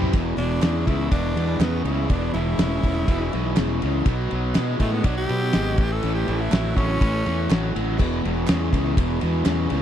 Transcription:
Already playing: F#2 C3 E3 G3 C4 E4 G4
0.02 floor tom
0.13 E1 E2 B2 E3 G#3 B3 E4, kick, ride
0.25 E3 G#3 B3 E4
0.37 E1 E2 B2 D4, ride
0.49 E3 G#3 B3 E4
0.62 E2 B2 C#3 E3 G#3 B3 E4, snare, clap, ride
0.75 E3 G#3 B3 E4
0.86 C#2 E2 C#3 E3 G#3 B3 E4, kick, ride
0.91 E4
0.98 E3 G#3 E4
1.11 E1 E2 B2 D4, kick, ride
1.23 E3 G#3 B3 E4
1.34 E2 B2 E3 G#3 B3 E4, ride
1.46 E3 G#3 B3 E4
1.59 E2 B2 C#3 E3 G#3 B3 E4, snare, clap, ride
1.83 C#2 E2 C#3 E3 G#3 B3 E4, ride
2.08 E1 E2 B2 E3 G#3 B3 D4 E4, kick, ride
2.20 E3 G#3 B3 E4
2.34 E1 E2 B2 E4, ride
2.45 E3 G#3 B3 E4
2.57 E1 E2 B2 C#3 E3 G#3 B3 E4, snare, clap, ride
2.69 E3 G#3 B3 E4
2.82 E1 E2 C#3 G#3 B3, kick, ride
2.94 E3 G#3 B3 E4
3.08 E1 E2 B2, kick, ride
3.19 E3 G#3 B3 E4
3.29 E2 B2 E3 G#3 B3 E4, ride
3.34 B1
3.44 E3 G#3 B3 E4
3.55 E1 E2 B2 C#3 E3 G#3 B3 E4, snare, clap, ride
3.80 C#2 E2 C#3 E3 G#3 B3 E4, ride
4.05 B1 B2 F#3 B3 D#4 F#4, kick, ride
4.31 B1 B2 F#3, ride
4.43 B3 D#4 F#4
4.54 B2 F#3 G#3 B3 D#4 F#4, snare, clap, ride
4.66 D#4 F#4
4.79 A2 B2 F#3 G#3 A3 B3 D#4 F#4, kick, ride
4.91 B3 D#4 F#4
5.04 B1 B2 F#3 D4, kick, ride
5.16 B3 D#4 F#4 G4
5.29 B2 F#3 B3 D#4 F#4, ride
5.40 B3 D#4 F#4
5.53 G#1 B2 F#3 G#3 B3 D#4 F#4, snare, clap, ride
5.77 A1 A2 E3 A3 C#4 E4, kick, ride
5.92 A4
6.02 A1 A2 E3 A3 C#4 E4, ride
6.15 A3 G4
6.27 A1 A2 E3, ride
6.38 A3 C#4 E4
6.50 A1 A2 E3 F#3 A3 C#4 E4, snare, clap, ride
6.63 A3 C#4 E4
6.75 A1 A2 E3 F#3 A3 C#4 E4, kick, ride
6.87 A3 C#4 E4
7.00 A1 A2 E3, kick, ride
7.11 A3 C#4 E4
7.22 E3 C#4
7.26 E2 A2 E3, ride
7.35 A3 C#4 E4
7.48 A1 A2 E3 F#3 A3 C#4 E4, snare, clap, ride
7.73 A1 A2 E3 F#3 A3 C#4 E4, ride
7.97 E1 E2 B2 E3 G#3 B3 E4, kick, crash
8.09 E3 G#3 B3 E4
8.23 E1 E2 B2, ride
8.34 E3 G#3 B3 E4
8.46 E2 B2 C#3 E3 G#3 B3 E4, snare, clap, ride
8.59 E3 G#3 B3 E4
8.70 C#2 E2 C#3 E3 G#3 B3 E4, kick, ride
8.84 E3 G#3 B3 E4
8.96 E1 E2 B2, kick, ride
9.08 E3 G#3 B3 E4
9.20 E2 B2 E3 G#3 B3 E4, ride
9.33 E3 G#3 B3 E4
9.45 E2 B2 C#3 E3 G#3 B3 E4, snare, clap, ride
9.69 C#2 E2 C#3 E3 G#3 B3 E4, ride

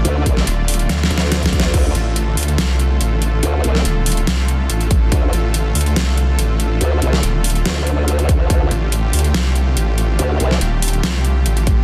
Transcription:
Already playing: D3 A3 F4 D5
0.05 D2, closed hi-hat
0.26 C2, kick, closed hi-hat
0.37 snare
0.47 D#1, closed hi-hat
0.68 open hi-hat
0.74 closed hi-hat
0.79 closed hi-hat
0.89 D2, snare, closed hi-hat
1.03 snare
1.10 D2, closed hi-hat
1.18 snare
1.32 snare, closed hi-hat
1.43 kick, snare, closed hi-hat
1.53 kick, closed hi-hat
1.60 snare
1.74 D2 A4, kick, closed hi-hat, crash
1.95 A1, closed hi-hat
2.16 closed hi-hat
2.37 D2, open hi-hat
2.43 closed hi-hat
2.48 closed hi-hat
2.58 C2, snare, closed hi-hat
2.80 closed hi-hat
3.01 A1, closed hi-hat
3.22 closed hi-hat
3.43 D2, closed hi-hat
3.64 C2, closed hi-hat
3.75 snare
3.85 D#1, closed hi-hat
4.06 open hi-hat
4.12 closed hi-hat
4.17 closed hi-hat
4.27 C2, snare, closed hi-hat
4.48 closed hi-hat
4.70 A1, closed hi-hat
4.81 closed hi-hat
4.91 kick, closed hi-hat
5.12 D2, kick, closed hi-hat
5.33 A1, closed hi-hat
5.54 closed hi-hat
5.75 D2, open hi-hat
5.81 closed hi-hat
5.86 closed hi-hat
5.96 C2, snare, closed hi-hat
6.18 closed hi-hat
6.39 A1, closed hi-hat
6.60 closed hi-hat
6.81 D2, closed hi-hat
7.02 C2, closed hi-hat
7.13 snare
7.23 D#1, closed hi-hat
7.44 open hi-hat
7.50 closed hi-hat
7.55 closed hi-hat
7.65 D2, snare, closed hi-hat
7.87 closed hi-hat
8.08 closed hi-hat
8.19 closed hi-hat
8.29 kick, closed hi-hat
8.50 D2 G4, kick, closed hi-hat
8.71 A1, closed hi-hat
8.92 closed hi-hat
9.13 D2, open hi-hat
9.19 closed hi-hat
9.24 closed hi-hat
9.34 C2, snare, closed hi-hat
9.56 closed hi-hat
9.77 A1, closed hi-hat
9.98 closed hi-hat
10.19 D2, closed hi-hat
10.40 C2, closed hi-hat
10.51 snare
10.61 D#1, closed hi-hat
10.82 open hi-hat
10.88 closed hi-hat
10.93 closed hi-hat
11.03 C2, snare, closed hi-hat
11.25 closed hi-hat
11.46 A1, closed hi-hat
11.57 closed hi-hat
11.67 kick, closed hi-hat

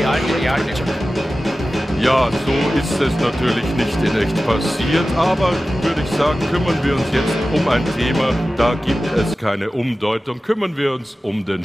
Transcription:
Already playing: D3 A3 D4
0.13 E1 E2 B2 E3, kick, crash
0.27 E1, snare
0.42 E1 E2 B2, kick, crash
0.57 D2, snare
0.71 E1 E2 B2, kick, crash
0.86 E1, snare
1.00 B1 E2 B2, kick, crash
1.15 E2, snare
1.30 E1 E2 B2, kick, crash
1.44 G#1, snare
1.59 E1 E2 B2, kick, crash
1.73 E1, snare
1.88 E1 E2 B2, kick, crash
2.03 E1, snare
2.18 E1 E2 B2, kick, crash
2.32 E1, snare
2.47 A1 A2 E3 A3, kick, crash
2.61 A1, snare
2.76 A1 A2 E3, kick, crash
2.91 F#2, snare
3.05 A1 A2 E3, kick, crash
3.19 A1, snare
3.33 E2 A2 E3, kick, crash
3.48 A2, snare
3.63 A1 A2 E3, kick, crash
3.77 C#2, snare
3.91 A1 A2 E3, kick, crash
4.06 A1, snare
4.20 A1 A2 E3, kick, crash
4.35 A1, snare
4.50 A1 A2 E3, kick, crash
4.64 A1, snare
4.78 E1 E2 B2 E3, kick, crash
4.93 E1, snare
5.08 E1 E2 B2, kick, crash
5.23 D2, snare
5.37 E1 E2 B2, kick, crash
5.52 E1, snare
5.67 B1 E2 B2, kick, crash
5.82 E2, snare
5.96 E1 E2 B2, kick, crash
6.11 G#1, snare
6.26 E1 E2 B2, kick, crash
6.41 E1, snare
6.54 E1 E2 B2, kick, crash
6.68 E1, snare
6.83 E1 E2 B2, kick, crash
6.98 E1, snare
7.12 A1 A2 E3 A3, kick, crash
7.27 A1, snare
7.41 A1 A2 E3, kick, crash
7.56 F#2, snare
7.70 A1 A2 E3, kick, crash
7.86 A1, snare
8.00 E2 A2 E3, kick, crash
8.15 A2, snare
8.29 A1 A2 E3, kick, snare
8.46 C#2
8.58 A1 A2 E3, kick, snare
8.74 A1
8.87 A1 A2 E3, kick, snare
9.02 A1, snare
9.16 A1 A2 E3, kick, snare

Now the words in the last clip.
Ich halte, ich halte. Ja, so ist es natürlich nicht in echt passiert, aber würde ich sagen, kümmern wir uns jetzt um ein Thema, da gibt es keine Umdeutung, kümmern wir uns um den